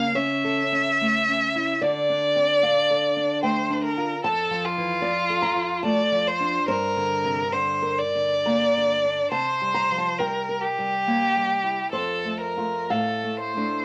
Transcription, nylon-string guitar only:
0.00 1.79 C#3 medium
0.00 0.15 A#3 soft
0.00 0.12 A5 loud
0.15 0.61 C#4 medium
0.15 1.79 C#5 medium
0.45 0.90 A4 medium
0.72 1.18 C#4 medium
1.01 1.46 A3 medium
1.29 1.73 C#4 medium
1.55 1.83 E4 medium
1.81 4.20 D3 medium
1.81 2.60 D5 medium
2.10 2.53 D4 medium
2.36 2.62 C4 soft
2.63 3.06 D4 medium
2.63 3.40 F5 loud
2.90 3.33 A4 medium
3.17 3.60 D4 medium
3.43 3.87 A3 medium
3.43 4.20 G5 loud
3.70 4.13 D4 medium
3.97 4.24 F4 medium
4.24 6.65 F2 medium
4.24 5.00 A5 loud
4.51 4.93 F3 medium
4.77 5.03 E3 medium
5.02 5.46 F3 medium
5.02 5.41 D5 loud
5.30 5.73 A4 medium
5.42 5.82 A#5 loud
5.55 6.00 F3 medium
5.83 6.29 A3 medium
5.83 6.64 A5 medium
6.12 6.57 F3 medium
6.40 6.69 D4 medium
6.68 9.28 G2 medium
6.68 8.42 C5 loud
6.96 7.41 D3 medium
7.24 7.53 C3 medium
7.52 8.02 D3 medium
7.82 8.34 A#4 medium
8.15 8.64 D3 medium
8.46 8.93 A#3 medium
8.46 9.28 A#5 medium
8.77 9.21 D3 soft
9.05 9.32 D4 soft
9.32 11.88 C3 medium
9.32 9.73 A5 medium
9.62 10.07 G3 medium
9.74 9.96 A#5 loud
9.91 10.19 F3 soft
9.98 10.19 A5 medium
10.20 10.65 G3 medium
10.20 10.60 G5 medium
10.49 10.94 A#4 medium
10.78 11.23 G3 medium
11.07 11.52 A#3 soft
11.36 11.81 G3 soft
11.64 11.92 E4 soft
11.93 12.88 F2 medium
11.93 12.87 C5 medium
12.25 12.56 A3 soft
12.57 12.87 A3 soft
12.57 12.87 F4 soft
12.90 13.84 A2 medium
12.90 13.84 F5 medium
13.24 13.56 A3 soft
13.57 13.84 A3 soft
13.57 13.84 D4 soft

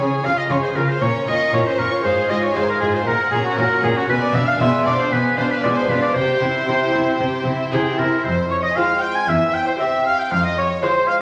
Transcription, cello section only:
0.25 0.33 C#3 soft
0.50 0.58 C#3 soft
0.76 0.84 C#3 soft
1.02 1.10 A#2 soft
1.28 1.36 A#2 soft
1.53 1.61 A#2 soft
1.79 1.87 A#2 soft
2.04 2.12 G#2 soft
2.30 2.38 G#2 soft
2.55 2.63 G#2 soft
2.81 2.89 G#2 soft
3.05 3.13 A#2 soft
3.32 3.40 A#2 soft
3.57 3.65 A#2 medium
3.82 3.90 A#2 soft
4.08 4.16 B2 medium
4.33 4.41 B2 medium
4.59 4.67 B2 medium
4.85 4.93 B2 medium
5.11 5.19 B2 soft
5.37 5.45 B2 soft
5.63 5.71 B2 soft
5.88 5.96 B2 medium
6.15 6.23 C3 soft
6.40 6.48 C3 soft
6.67 6.75 C3 soft
6.93 7.01 C3 soft
7.19 7.27 C3 soft
7.45 7.53 C3 soft
7.71 7.79 C3 soft
7.97 8.05 C3 soft
8.24 8.65 F2 medium
9.27 9.69 E2 medium
10.31 10.72 F2 medium

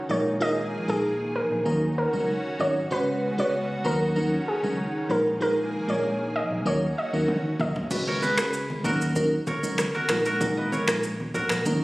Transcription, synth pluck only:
0.11 0.24 C#5 medium
0.42 0.55 D#5 loud
0.89 1.02 G#4 medium
1.36 1.49 A#4 medium
1.98 2.11 A#4 medium
2.61 2.74 C#5 medium
2.92 3.05 B4 medium
3.40 3.52 C#5 medium
3.86 3.99 A#4 medium
4.48 4.61 G#4 medium
5.11 5.24 A#4 medium
5.42 5.55 A#4 loud
5.90 6.02 C#5 medium
6.36 6.49 D#5 medium
6.67 6.80 C#5 medium
6.98 7.11 D#5 medium
7.61 7.74 D#5 medium

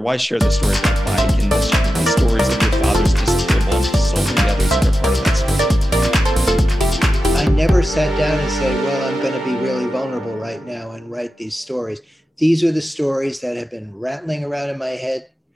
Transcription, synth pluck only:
0.41 0.80 A#4 medium
0.41 0.80 D5 loud
0.85 1.15 D5 medium
0.85 1.15 F5 loud
1.18 1.48 C5 medium
1.18 1.48 E5 medium
1.51 1.71 A4 medium
1.51 1.71 D5 medium
1.73 2.03 C5 medium
1.73 2.03 E5 medium
2.06 2.36 A#4 medium
2.06 2.36 D5 medium
2.39 2.69 A#4 medium
2.39 2.69 D5 loud
2.73 2.92 E4 medium
2.73 2.92 C5 medium
2.95 3.24 F4 medium
2.95 3.24 A4 medium
3.28 3.67 F4 medium
3.28 3.67 A4 medium
3.72 3.92 F4 medium
3.72 3.92 A4 medium
3.94 4.33 A#4 medium
3.94 4.33 D5 loud
4.38 4.68 D5 medium
4.38 4.68 F5 loud
4.71 5.01 C5 medium
4.71 5.01 E5 medium
5.04 5.24 A#4 medium
5.04 5.24 D5 medium
5.26 5.56 C5 medium
5.26 5.56 E5 medium
5.59 5.89 A#4 medium
5.59 5.89 D5 medium
5.92 6.22 A#4 medium
5.92 6.22 D5 loud
6.26 6.45 A4 medium
6.26 6.45 C5 medium
6.48 6.77 F4 medium
6.48 6.77 A4 loud
6.81 7.20 E4 medium
6.81 7.20 G4 medium
7.25 7.45 E4 medium
7.25 7.45 G4 medium
7.47 7.59 G4 medium
7.69 11.64 G4 loud

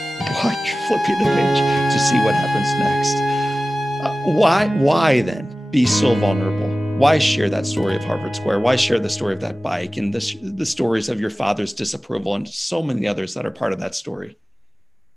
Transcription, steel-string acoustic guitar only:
0.00 1.16 D#3 medium
0.00 1.17 D#4 medium
0.00 1.16 A#4 medium
0.20 1.17 G3 medium
1.24 5.85 C#3 medium
1.24 1.75 C#4 medium
1.24 5.77 F4 medium
1.24 2.29 G#4 medium
1.77 5.77 C#4 soft
2.30 5.92 G#4 medium
4.59 5.76 G#3 soft
5.84 10.34 G#2 medium
5.84 10.35 G#3 medium
5.88 7.76 B3 medium
5.88 7.82 D#4 soft
5.88 7.77 B4 soft
7.77 12.26 B4 medium
7.83 12.32 D#5 medium
7.89 12.39 G#5 medium

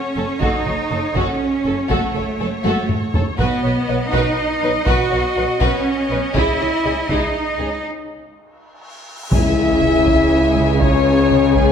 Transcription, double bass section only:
0.16 0.24 F#1 soft
0.41 0.49 F#1 medium
0.66 0.74 F#1 soft
0.91 0.99 F#1 soft
1.15 1.23 F#1 medium
1.65 1.73 F#1 soft
1.90 1.98 F#1 medium
2.15 2.23 F#1 soft
2.39 2.47 F#1 soft
2.65 2.73 F#1 medium
3.14 3.22 F#1 soft
3.40 3.48 B1 medium
3.64 3.72 B1 soft
3.88 3.96 B1 soft
4.13 4.21 B1 medium
4.62 4.70 B1 soft
4.86 4.94 B1 medium
5.11 5.19 B1 soft
5.36 5.44 B1 soft
5.61 5.69 B1 medium
6.10 6.18 B1 medium
6.36 6.44 C#2 medium
6.60 6.68 C#2 soft
6.85 6.93 C#2 soft
7.09 7.17 C#2 medium
7.58 7.66 C#2 soft
9.32 11.71 C#2 medium

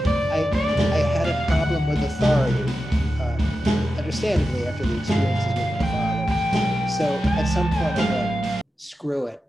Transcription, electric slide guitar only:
0.07 0.53 D5 medium
0.55 1.28 D5 loud
1.25 1.50 F5 medium
1.50 5.19 F#5 medium
5.13 5.83 F5 medium
5.83 6.30 G5 medium
6.31 7.27 G5 medium
7.27 7.81 A5 medium
7.81 8.00 G5 medium
7.99 8.61 F5 medium

